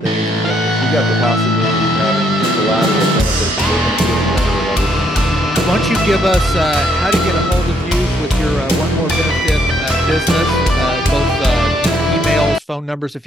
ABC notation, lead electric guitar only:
X:1
M:4/4
L:1/16
Q:1/4=76
K:A
V:1 name="Lead electric guitar"
z2 f2 f2 e2 e8 | z2 [Ge]2 [Ge]2 [Ge]2 [df]2 [df]2 [df]2 e2- | e6 z8 d' b | d' =g e g d B d =G E G D2 E4 |]